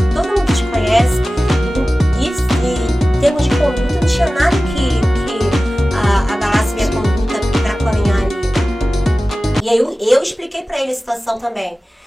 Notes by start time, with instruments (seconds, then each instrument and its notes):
Already playing: grand piano A#3 C#4 F#4 A#4
0.00 synth arpeggio sound F#3, alto saxophone F#4
0.11 analog synth bass F#1, synth arpeggio sound A#3, closed hi-hat, tambourine
0.24 synth arpeggio sound C#4, alto saxophone F#4, closed hi-hat
0.36 analog synth bass F#1, synth arpeggio sound F#4, closed hi-hat, tambourine
0.49 synth arpeggio sound F#3, grand piano A#3 C#4 F#4 A#4, alto saxophone F4, kick, snare, clap, closed hi-hat, tambourine
0.61 synth arpeggio sound A#3, tambourine
0.74 analog synth bass F#1, grand piano A#3 C#4 F#4 A#4, synth arpeggio sound C#4, closed hi-hat
0.87 analog synth bass F#1, synth arpeggio sound F#4, closed hi-hat, tambourine
0.99 synth arpeggio sound D#3, grand piano F#3 B3 D#4 F#4, alto saxophone F#4, kick, closed hi-hat, tambourine
1.12 analog synth bass B1, synth arpeggio sound F#3, closed hi-hat, tambourine
1.24 synth arpeggio sound B3, alto saxophone G#4, clap, closed hi-hat
1.37 analog synth bass B1, grand piano F#3 B3 D#4 F#4, synth arpeggio sound D#4, closed hi-hat, tambourine
1.50 synth arpeggio sound D#3, alto saxophone A#4, kick, snare, clap, closed hi-hat, tambourine
1.62 synth arpeggio sound F#3, closed hi-hat, tambourine
1.75 analog synth bass F#1, grand piano F#3 B3 D#4 F#4, synth arpeggio sound B3, closed hi-hat
1.88 analog synth bass B1, synth arpeggio sound D#4, closed hi-hat, tambourine
2.00 synth arpeggio sound D#3, alto saxophone F#4, kick, closed hi-hat, tambourine
2.13 analog synth bass B1, synth arpeggio sound F#3, closed hi-hat, tambourine
2.25 synth arpeggio sound B3, alto saxophone F#4, closed hi-hat
2.38 analog synth bass B1, synth arpeggio sound D#4, closed hi-hat, tambourine
2.51 synth arpeggio sound D#3, grand piano F#3 B3 D#4 F#4, alto saxophone F4, kick, snare, clap, closed hi-hat, tambourine
2.63 synth arpeggio sound F#3, tambourine
2.76 analog synth bass B1, grand piano F#3 B3 D#4 F#4, synth arpeggio sound B3, closed hi-hat
2.88 analog synth bass B1, synth arpeggio sound D#4, closed hi-hat, tambourine
3.01 synth arpeggio sound D#3, grand piano F#3 B3 D#4 F#4, alto saxophone F#4, kick, closed hi-hat, tambourine
3.13 analog synth bass B1, synth arpeggio sound F#3, closed hi-hat, tambourine
3.26 synth arpeggio sound B3, clap, closed hi-hat
3.39 analog synth bass B1, grand piano F#3 B3 D#4 F#4, synth arpeggio sound D#4, closed hi-hat, tambourine
3.51 synth arpeggio sound D#3, alto saxophone B4, kick, snare, clap, closed hi-hat, tambourine
3.64 synth arpeggio sound F#3, closed hi-hat, tambourine
3.77 analog synth bass F#1, grand piano F#3 B3 D#4 F#4, synth arpeggio sound B3, closed hi-hat
3.89 analog synth bass B1, synth arpeggio sound D#4, kick, closed hi-hat, tambourine
4.02 synth arpeggio sound D#3, alto saxophone B4, kick, closed hi-hat, tambourine
4.14 analog synth bass B1, synth arpeggio sound F#3, closed hi-hat, tambourine
4.27 synth arpeggio sound B3, alto saxophone F#4, closed hi-hat
4.40 analog synth bass B1, synth arpeggio sound D#4, closed hi-hat, tambourine
4.52 synth arpeggio sound D#3, grand piano F#3 B3 D#4 F#4, alto saxophone F4, kick, snare, clap, closed hi-hat, tambourine
4.65 synth arpeggio sound F#3, tambourine
4.77 analog synth bass B1, grand piano F#3 B3 D#4 F#4, synth arpeggio sound B3, closed hi-hat
4.90 analog synth bass B1, synth arpeggio sound D#4, closed hi-hat, tambourine
5.03 synth arpeggio sound F#3, grand piano A#3 C#4 F#4 A#4, alto saxophone F#4, kick, closed hi-hat, tambourine
5.15 analog synth bass F#1, synth arpeggio sound A#3, closed hi-hat, tambourine
5.28 synth arpeggio sound C#4, alto saxophone G#4, clap, closed hi-hat
5.40 analog synth bass F#1, grand piano A#3 C#4 F#4 A#4, synth arpeggio sound F#4, closed hi-hat, tambourine
5.53 synth arpeggio sound F#3, alto saxophone A#4, kick, snare, clap, closed hi-hat, tambourine
5.66 synth arpeggio sound A#3, closed hi-hat, tambourine
5.78 analog synth bass C#2, grand piano A#3 C#4 F#4 A#4, synth arpeggio sound C#4, closed hi-hat
5.91 analog synth bass F#1, synth arpeggio sound F#4, closed hi-hat, tambourine
6.04 synth arpeggio sound F#3, alto saxophone F#4, kick, closed hi-hat, tambourine
6.16 analog synth bass F#1, synth arpeggio sound A#3, closed hi-hat, tambourine
6.29 synth arpeggio sound C#4, alto saxophone F#4, closed hi-hat
6.41 analog synth bass F#1, synth arpeggio sound F#4, closed hi-hat, tambourine
6.54 synth arpeggio sound F#3, grand piano A#3 C#4 F#4 A#4, alto saxophone F4, kick, snare, clap, closed hi-hat, tambourine
6.67 synth arpeggio sound A#3, tambourine
6.79 analog synth bass F#1, grand piano A#3 C#4 F#4 A#4, synth arpeggio sound C#4, closed hi-hat
6.92 analog synth bass F#1, synth arpeggio sound F#4, closed hi-hat, tambourine
7.04 synth arpeggio sound F#3, grand piano A#3 C#4 F#4 A#4, alto saxophone F#4, kick, closed hi-hat, tambourine
7.17 analog synth bass F#1, synth arpeggio sound A#3, closed hi-hat, tambourine
7.30 synth arpeggio sound C#4, alto saxophone G#4, clap, closed hi-hat
7.42 analog synth bass F#1, grand piano A#3 C#4 F#4 A#4, synth arpeggio sound F#4, closed hi-hat, tambourine
7.55 synth arpeggio sound F#3, alto saxophone A#4, kick, snare, clap, closed hi-hat, tambourine
7.67 synth arpeggio sound A#3, closed hi-hat, tambourine
7.80 analog synth bass C#2, grand piano A#3 C#4 F#4 A#4, synth arpeggio sound C#4, closed hi-hat
7.93 analog synth bass F#1, synth arpeggio sound F#4, kick, closed hi-hat, tambourine
8.05 synth arpeggio sound F#3, alto saxophone F#4, kick, closed hi-hat, tambourine
8.18 analog synth bass F#1, synth arpeggio sound A#3, closed hi-hat, tambourine
8.30 synth arpeggio sound C#4, alto saxophone F#4, closed hi-hat
8.43 analog synth bass F#1, synth arpeggio sound F#4, closed hi-hat, tambourine
8.55 synth arpeggio sound F#3, grand piano A#3 C#4 F#4 A#4, alto saxophone F4, kick, snare, clap, closed hi-hat, tambourine
8.68 synth arpeggio sound A#3, tambourine
8.81 analog synth bass F#1, grand piano A#3 C#4 F#4 A#4, synth arpeggio sound C#4, closed hi-hat
8.93 analog synth bass F#1, synth arpeggio sound F#4, closed hi-hat, tambourine
9.06 synth arpeggio sound D#3, grand piano G#3 B3 D#4 G#4, alto saxophone F#4, kick, closed hi-hat, tambourine
9.19 analog synth bass G#1, synth arpeggio sound G#3, closed hi-hat, tambourine
9.31 synth arpeggio sound B3, alto saxophone G#4, clap, closed hi-hat
9.44 analog synth bass G#1, grand piano G#3 B3 D#4 G#4, synth arpeggio sound D#4, closed hi-hat, tambourine
9.56 synth arpeggio sound D#3, alto saxophone A#4, kick, snare, clap, closed hi-hat, tambourine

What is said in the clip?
Todo mundo te conhece. E, e, e, em termos de conduta, não tinha nada que, que a, abalasse minha Sim. conduta para caminhar ali. E aí eu, eu expliquei para ele a situação também.